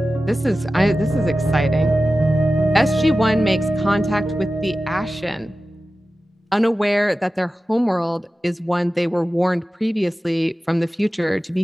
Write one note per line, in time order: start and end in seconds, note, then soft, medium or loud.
0.00 0.82 D#2 soft
0.00 0.81 A#2 soft
0.00 0.13 C#4 soft
0.00 0.44 F4 soft
0.00 3.45 F#4 soft
0.00 0.15 C#5 medium
0.15 0.81 C#4 soft
0.45 3.79 F4 soft
0.74 5.13 D#1 soft
0.74 5.10 D#5 soft
1.10 5.46 A#1 soft
1.45 5.81 D#2 soft
1.81 6.17 A#2 soft
2.19 6.55 D#3 soft
2.58 6.92 F#3 soft
2.97 6.92 A#3 soft
3.38 6.92 D#4 soft
3.81 6.92 F4 soft
4.25 6.93 A#4 soft